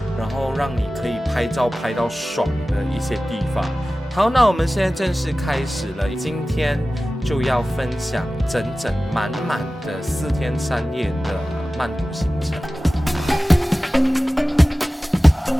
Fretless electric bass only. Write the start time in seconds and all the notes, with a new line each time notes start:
Already playing: G1
1.25 D2
2.46 D2
2.69 C2
3.41 C2
4.59 C2
5.06 C2
6.50 A1
7.22 A1
8.88 F#1
10.08 D2
10.30 D2
11.04 D2
12.21 D2
12.94 D2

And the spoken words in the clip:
然后让你可以拍照拍到爽的一些地方。好，那我们现在正式开始了，今天就要分享整整满满的四天三夜的曼谷行程。